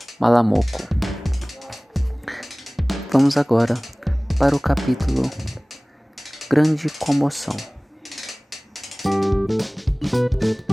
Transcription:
0.01 closed hi-hat medium
0.08 closed hi-hat medium
0.55 kick loud
0.55 closed hi-hat soft
0.61 closed hi-hat medium
0.68 closed hi-hat medium
0.73 closed hi-hat medium
0.79 closed hi-hat medium
0.91 kick medium
1.02 snare loud
1.02 closed hi-hat medium
1.26 kick loud
1.26 closed hi-hat medium
1.33 closed hi-hat medium
1.41 closed hi-hat medium
1.49 closed hi-hat medium
1.62 closed hi-hat soft
1.73 closed hi-hat medium
1.96 kick loud
1.96 closed hi-hat medium
2.43 closed hi-hat medium
2.51 closed hi-hat medium
2.58 closed hi-hat soft
2.66 closed hi-hat medium
2.79 kick medium
2.90 snare loud
2.90 closed hi-hat medium
3.13 closed hi-hat medium
3.19 closed hi-hat medium
3.25 closed hi-hat medium
3.31 closed hi-hat loud
3.37 closed hi-hat medium
3.60 closed hi-hat soft
3.68 closed hi-hat medium
3.76 closed hi-hat medium
3.83 closed hi-hat medium
4.07 kick medium
4.30 kick loud
4.30 closed hi-hat medium
4.36 closed hi-hat medium
4.43 closed hi-hat medium
4.48 closed hi-hat medium
4.54 closed hi-hat medium
4.66 kick medium
4.77 snare loud
4.77 closed hi-hat medium
5.01 kick loud
5.01 closed hi-hat medium
5.08 closed hi-hat medium
5.16 closed hi-hat medium
5.24 closed hi-hat medium
5.32 closed hi-hat medium
5.40 closed hi-hat soft
5.47 closed hi-hat medium
5.71 closed hi-hat medium
6.18 closed hi-hat medium
6.25 closed hi-hat medium
6.33 closed hi-hat soft
6.41 closed hi-hat medium
6.65 closed hi-hat medium
6.88 closed hi-hat soft
6.94 closed hi-hat medium
7.01 closed hi-hat medium
7.06 closed hi-hat medium
7.12 closed hi-hat medium
7.35 closed hi-hat soft
7.43 closed hi-hat medium
7.51 closed hi-hat medium
7.58 closed hi-hat medium
8.05 closed hi-hat soft
8.12 closed hi-hat medium
8.18 closed hi-hat medium
8.23 closed hi-hat medium
8.29 closed hi-hat medium
8.52 closed hi-hat medium
8.76 closed hi-hat medium
8.84 closed hi-hat medium
8.91 closed hi-hat medium
8.99 closed hi-hat medium
9.12 closed hi-hat soft
9.23 closed hi-hat medium

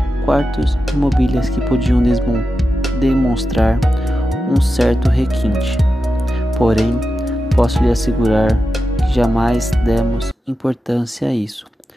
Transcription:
0.00 0.60 F#1 loud
0.00 3.79 F#3 medium
0.00 3.79 C#4 medium
0.00 2.50 E4 medium
0.00 3.79 E4 medium
0.00 3.79 A#4 medium
0.00 1.08 G#5 loud
0.39 1.85 F#5 medium
0.63 1.10 F#1 loud
0.63 kick medium
0.88 snare loud
1.12 1.51 F#1 loud
1.12 1.36 F#5 medium
1.12 kick medium
1.37 1.60 E5 medium
1.49 1.84 G#1 loud
1.61 1.85 D#5 medium
1.61 2.34 E5 medium
1.86 2.57 F#1 loud
1.86 3.46 F#5 medium
1.86 kick loud
2.10 2.80 C#5 medium
2.35 3.09 E5 medium
2.59 3.54 F#1 loud
2.59 kick medium
2.84 3.58 E4 medium
2.84 snare loud
3.09 3.89 E5 medium
3.58 3.82 F#1 loud
3.58 3.89 E4 medium
3.58 kick medium
3.83 4.33 B1 loud
3.83 7.72 F#3 medium
3.83 5.77 B3 medium
3.83 7.72 D#4 medium
3.83 6.53 D#4 loud
3.83 7.72 A#4 medium
3.83 5.77 B4 medium
3.83 5.01 F#5 loud
3.83 kick loud
3.83 closed hi-hat medium
4.07 closed hi-hat medium
4.31 4.55 F#3 medium
4.31 5.78 A#5 medium
4.31 closed hi-hat medium
4.56 5.03 B1 loud
4.56 kick medium
4.56 closed hi-hat medium
4.81 snare loud
4.81 closed hi-hat medium
5.05 5.76 B1 loud
5.05 5.29 E5 medium
5.05 kick medium
5.05 closed hi-hat medium
5.30 5.54 D#5 medium
5.30 closed hi-hat medium
5.54 5.78 C#5 medium
5.54 6.28 D#5 medium
5.54 closed hi-hat soft
5.61 closed hi-hat soft
5.67 closed hi-hat medium
5.73 closed hi-hat medium
5.79 7.47 B1 loud
5.79 10.31 C#4 medium
5.79 7.74 C#5 medium
5.79 7.27 A#5 medium
5.79 kick loud
5.79 closed hi-hat medium
6.04 6.73 D#5 medium
6.04 closed hi-hat medium
6.28 7.01 D#5 medium
6.28 closed hi-hat medium
6.53 closed hi-hat medium
6.78 7.51 D#4 medium
6.78 snare loud
6.78 closed hi-hat medium
7.02 7.82 D#5 medium
7.02 closed hi-hat medium
7.27 closed hi-hat medium
7.51 7.75 B1 loud
7.51 7.82 D#4 loud
7.51 kick medium
7.51 closed hi-hat soft
7.58 closed hi-hat soft
7.64 closed hi-hat medium
7.70 closed hi-hat medium
7.76 8.47 F#1 loud
7.76 10.31 F#3 medium
7.76 10.31 E4 medium
7.76 9.71 E4 medium
7.76 10.31 A#4 medium
7.76 8.95 G#5 loud
7.76 kick loud
7.76 closed hi-hat medium
8.00 closed hi-hat medium
8.25 9.72 F#5 medium
8.25 closed hi-hat medium
8.50 8.97 F#1 loud
8.50 kick medium
8.50 closed hi-hat medium
8.74 snare loud
8.74 closed hi-hat medium
8.99 9.37 F#1 loud
8.99 9.23 F#5 medium
8.99 kick medium
8.99 closed hi-hat medium
9.24 9.47 E5 medium
9.24 closed hi-hat medium
9.36 9.71 G#1 loud
9.48 9.71 D#5 medium
9.48 10.21 E5 medium
9.48 closed hi-hat soft
9.54 closed hi-hat soft
9.61 closed hi-hat medium
9.67 closed hi-hat medium
9.72 10.31 F#1 loud
9.72 10.31 F#4 medium
9.72 10.31 F#5 medium
9.72 kick loud
9.72 closed hi-hat medium
9.97 10.31 C#5 medium
9.97 closed hi-hat medium
10.22 10.31 E5 medium
10.22 closed hi-hat medium

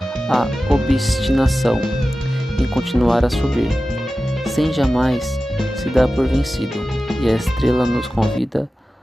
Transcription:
0.00 0.35 D#5 loud
0.15 0.37 A#2 medium
0.15 ride medium
0.34 0.51 C#5 medium
0.34 snare loud
0.34 ride medium
0.43 0.50 C#2 medium
0.53 2.06 C5 loud
0.53 snare soft
0.53 ride medium
0.62 0.69 G2 medium
0.70 0.86 G#2 loud
0.70 2.91 C4 medium
0.70 2.91 F#4 medium
0.70 2.91 A#4 medium
0.70 kick medium
0.70 ride medium
0.90 1.12 G#2 loud
0.90 ride medium
1.09 kick loud
1.09 ride medium
1.18 1.32 G#2 loud
1.27 kick medium
1.27 ride medium
1.46 1.60 C3 loud
1.46 kick loud
1.46 ride medium
1.65 ride medium
1.73 1.88 G#2 medium
1.83 snare loud
1.83 ride medium
1.92 2.07 C3 medium
2.02 kick medium
2.02 ride medium
2.06 2.92 A#4 loud
2.20 2.42 C3 medium
2.20 ride medium
2.40 snare soft
2.40 ride medium
2.49 2.71 G#2 medium
2.58 kick loud
2.58 ride medium
2.76 2.99 F3 medium
2.76 ride medium
2.95 3.33 C4 medium
2.95 3.32 F#4 soft
2.95 3.33 A#4 medium
2.95 kick medium
3.04 3.12 F3 medium
3.04 snare medium
3.20 3.31 D#2 medium
3.20 kick loud
3.32 3.55 C#2 medium
3.32 5.92 D#4 medium
3.32 5.92 F4 soft
3.32 3.52 G#4 medium
3.32 5.92 C#5 soft
3.32 kick medium
3.32 crash medium
3.52 3.70 A#4 medium
3.52 closed hi-hat medium
3.61 3.76 C#2 medium
3.70 3.97 C5 medium
3.70 kick medium
3.70 closed hi-hat medium
3.89 4.04 A#2 medium
3.89 closed hi-hat medium
3.98 4.08 C5 medium
4.08 4.37 C#5 medium
4.08 closed hi-hat medium
4.17 4.32 C2 medium
4.27 closed hi-hat medium
4.37 4.45 C5 medium
4.45 4.61 C#2 medium
4.45 4.63 C#5 medium
4.45 snare medium
4.45 closed hi-hat medium
4.65 4.79 F2 medium
4.65 4.84 C#5 medium
4.65 closed hi-hat medium
4.83 5.13 D#5 medium
4.83 kick loud
4.83 closed hi-hat medium
4.93 5.08 C2 medium
5.03 closed hi-hat medium
5.11 5.58 C#5 medium
5.22 5.36 C#2 medium
5.22 closed hi-hat medium
5.41 closed hi-hat medium
5.50 5.64 G#1 medium
5.58 5.88 C5 medium
5.58 snare medium
5.58 closed hi-hat medium
5.78 5.85 F2 medium
5.78 closed hi-hat medium
5.88 6.68 A#4 medium
5.96 6.19 C#2 medium
5.96 8.19 D#4 soft
5.96 8.19 F4 soft
5.96 8.19 C5 medium
5.96 kick medium
5.96 closed hi-hat medium
6.16 closed hi-hat medium
6.25 6.40 C#2 medium
6.34 kick loud
6.34 closed hi-hat medium
6.53 6.68 A#2 medium
6.53 closed hi-hat medium
6.72 6.88 G#4 medium
6.72 snare soft
6.72 closed hi-hat medium
6.81 6.96 C2 medium
6.90 7.07 G#4 medium
6.90 snare soft
6.90 closed hi-hat medium
7.08 7.24 C#2 medium
7.08 7.35 G#4 medium
7.08 snare medium
7.08 closed hi-hat medium
7.28 7.43 F2 medium
7.28 closed hi-hat medium
7.37 7.47 A#4 medium
7.47 8.03 C5 medium
7.47 kick loud
7.47 closed hi-hat medium
7.57 7.71 C2 medium
7.66 closed hi-hat medium
7.85 8.00 C#2 medium
7.85 closed hi-hat medium
8.03 snare soft
8.03 closed hi-hat medium
8.12 8.27 G#1 medium
8.22 8.38 D#4 soft
8.22 8.38 F4 soft
8.22 8.38 C#5 soft
8.22 8.38 C#5 medium
8.22 snare loud
8.22 closed hi-hat medium

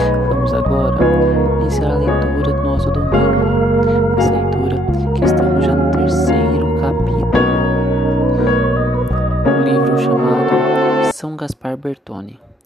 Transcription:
0.00 0.61 B1 medium
0.00 1.02 B2 medium
0.00 0.99 B3 medium
0.00 1.02 D#4 medium
0.00 1.01 G#4 medium
0.00 0.31 B4 medium
0.00 1.01 C#5 medium
0.00 0.70 D#5 medium
0.30 0.66 C#5 loud
0.65 0.98 B1 medium
0.65 0.83 D#5 medium
0.83 1.01 C#5 medium
0.99 2.78 C#2 medium
0.99 2.02 C#3 medium
0.99 1.46 F3 soft
0.99 1.72 B3 medium
0.99 1.47 B3 soft
0.99 1.47 D#4 medium
0.99 1.72 F4 medium
0.99 1.73 G#4 medium
0.99 1.34 B4 loud
0.99 1.73 C#5 medium
1.36 1.69 A#4 medium
1.72 1.89 G#4 medium
1.90 2.07 B4 medium
2.05 2.78 B3 medium
2.05 2.78 F4 medium
2.05 2.78 G#4 medium
2.05 2.79 C#5 medium
2.05 2.24 D#5 medium
2.43 2.75 C#5 medium
2.77 3.09 F1 medium
2.77 2.94 C#5 medium
2.96 3.13 D#5 medium
3.11 4.83 F#1 medium
3.11 3.18 G#3 medium
3.11 4.13 G#3 soft
3.11 4.14 A#3 soft
3.11 3.84 F#4 medium
3.11 3.84 G#4 medium
3.11 3.41 C#5 loud
3.11 4.14 F5 medium
3.11 3.85 F5 medium
3.18 3.87 A#3 medium
3.42 3.48 A4 medium
3.49 3.83 A#4 medium
3.84 4.00 A#4 medium
4.01 4.18 A#4 medium
4.17 4.89 A#3 medium
4.17 4.89 F#4 medium
4.17 4.90 G#4 medium
4.17 4.55 G#4 medium
4.17 4.90 F5 medium
4.55 4.90 F#4 medium
4.88 5.20 C#2 medium
4.88 5.06 F4 medium
5.07 5.17 A#4 medium
5.18 5.94 C#4 medium
5.18 5.24 F4 medium
5.23 6.96 D#2 medium
5.23 6.25 D#3 soft
5.23 6.25 F#3 medium
5.23 6.25 C#4 medium
5.23 5.95 F4 medium
5.23 5.95 F#4 medium
5.23 5.60 F#4 medium
5.23 5.96 D#5 medium
5.23 6.26 F5 medium
5.58 5.91 G#4 medium
5.94 6.26 F#4 medium
6.27 7.00 C#4 medium
6.27 7.00 F4 medium
6.27 7.01 F#4 medium
6.27 7.31 A#4 medium
6.27 7.01 F5 medium
6.99 7.32 A#1 medium
7.33 9.06 B1 loud
7.33 8.36 B2 medium
7.33 8.05 B3 medium
7.33 8.36 C#4 soft
7.33 8.06 D#4 medium
7.33 8.36 D#4 medium
7.33 8.04 A#4 medium
7.33 8.06 A#4 medium
7.33 8.07 C#5 loud
8.05 8.13 A#4 medium
8.14 8.22 A#4 medium
8.22 8.59 B4 medium
8.38 9.11 B3 medium
8.38 9.11 D#4 medium
8.38 9.12 A#4 medium
8.38 8.46 B4 medium
8.47 9.15 C#5 medium
8.59 8.76 C#5 medium
8.77 8.94 D#5 loud
8.95 9.02 B4 medium
9.10 9.43 B1 medium
9.10 9.28 D#5 loud
9.31 9.62 D#5 medium
9.45 10.48 C#3 medium
9.45 10.48 C#3 soft
9.45 10.17 A#3 medium
9.45 10.47 A#3 medium
9.45 10.18 C#4 medium
9.45 10.18 F#4 medium
9.45 10.48 F#4 medium
9.45 10.19 C#5 medium
9.67 9.83 C#5 medium
9.83 9.98 D#5 medium
10.02 10.17 C#5 medium
10.16 11.11 C4 medium
10.16 11.11 F#4 medium
10.16 11.11 A4 medium
10.16 10.34 D#5 medium
10.37 10.72 C#5 medium
10.50 11.11 D3 medium
10.50 11.11 A3 medium
10.50 11.11 C4 medium
10.50 11.11 D4 medium
10.50 11.11 E4 medium
10.50 11.11 F#4 medium
10.50 11.11 C5 medium
10.71 11.11 C5 medium

